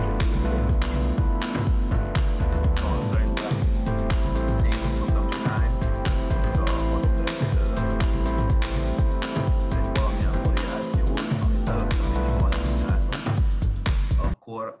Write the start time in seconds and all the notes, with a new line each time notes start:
Already playing: F1 A3 B3 D4 F4 B4
0.20 E4, kick, clap
0.33 B1 G3, high conga
0.45 A3 B3 D4 F4 B4
0.58 mid tom
0.69 E3, kick, high conga
0.82 clap
0.94 high conga
1.18 B1 A3 B3 D4 E4 F4 B4, kick, high conga
1.42 B3, clap
1.55 mid tom, high conga, low conga
1.67 kick
1.80 B3
1.91 F1 A3 B3 D4 F4 B4, kick, mid tom, high conga, low conga
2.15 kick, clap, high conga
2.40 D2 A3 B3 D4 F4 B4, kick, high conga
2.52 low conga
2.64 A4, kick, high tom, high conga
2.77 B3, clap, high tom
2.89 A1, mid tom
3.02 G3, mid tom
3.13 A1 A3 C4 E4 G4 C5, kick, cabasa
3.26 E3, cabasa
3.38 clap, cabasa
3.50 A3, mid tom, high conga, cabasa
3.62 E3, kick, cabasa
3.75 G4, cabasa
3.86 E1 A3 C4 E4 G4 C5, mid tom, cabasa
3.99 cabasa
4.10 E4, kick, clap, cabasa
4.23 A1 G3, high conga, cabasa
4.35 A3 C4 E4 G4 C5, cabasa
4.48 mid tom, cabasa
4.59 E3, kick, high conga, cabasa
4.72 clap, cabasa
4.84 high conga, cabasa
4.96 cabasa
5.08 A1 A3 C4 E4 G4 C5, kick, high conga, cabasa
5.21 cabasa
5.33 C4, clap, cabasa
5.45 mid tom, high conga, low conga, cabasa
5.57 kick, cabasa
5.70 C4, cabasa
5.82 E1 A3 C4 E4 G4 C5, kick, mid tom, cabasa
5.94 cabasa
6.06 E1, kick, clap, high conga, cabasa
6.19 cabasa
6.30 A1 E3 A3 C4 E4 G4 C5, kick, high conga, cabasa
6.42 low conga, cabasa
6.54 E4, kick, high conga, cabasa
6.68 clap, cabasa
6.79 cabasa
6.92 E3, cabasa
7.03 A1 A3 C4 E4 G4 C5, kick, cabasa
7.16 E3, cabasa
7.28 clap, cabasa
7.40 A3, mid tom, high conga, cabasa
7.52 E3, kick, cabasa
7.65 G4, cabasa
7.76 E1 A3 C4 E4 G4 C5, mid tom, cabasa
7.90 cabasa
8.01 E4, kick, clap, cabasa
8.14 A1 G3, high conga, cabasa
8.25 A3 C4 E4 G4 C5, cabasa
8.38 mid tom, cabasa
8.50 E3, kick, high conga, cabasa
8.62 clap, cabasa
8.75 high conga, cabasa
8.87 cabasa
8.98 A1 A3 C4 E4 G4 C5, kick, high conga, cabasa
9.11 cabasa
9.23 C4, clap, cabasa
9.36 mid tom, high conga, low conga, cabasa
9.47 kick, cabasa
9.60 C4, cabasa
9.71 E1 A3 C4 E4 G4 C5, kick, mid tom, cabasa
9.85 cabasa
9.95 E1, kick, clap, high conga, cabasa
10.09 cabasa
10.20 E1 E3, kick, high conga, cabasa
10.33 A3 C4 E4 G4 C5, low conga, cabasa
10.45 E1 E4, kick, high conga, cabasa
10.58 clap, cabasa
10.71 cabasa
10.82 E3, cabasa
10.93 B1 A3 B3 D4 F4 B4, kick, cabasa
11.06 E3, cabasa
11.18 clap, cabasa
11.31 A3, mid tom, high conga, cabasa
11.42 E3, kick, cabasa
11.55 G4, cabasa
11.66 F1 A3 B3 D4 F4 B4, mid tom, cabasa
11.79 cabasa
11.91 E4, kick, clap, cabasa
12.04 B1 G3, high conga, cabasa
12.15 A3 B3 D4 F4 B4, cabasa
12.29 mid tom, cabasa
12.40 E3, kick, high conga, cabasa
12.53 clap, cabasa
12.65 high conga, cabasa
12.78 cabasa
12.88 B1, kick, high conga, cabasa
13.01 cabasa
13.13 clap, cabasa
13.26 mid tom, high conga, low conga, cabasa
13.37 kick, cabasa
13.51 cabasa
13.62 F1, kick, mid tom, cabasa
13.75 cabasa
13.86 F1, kick, clap, high conga, cabasa
13.99 cabasa
14.11 B1, kick, high conga, cabasa
14.24 low conga, cabasa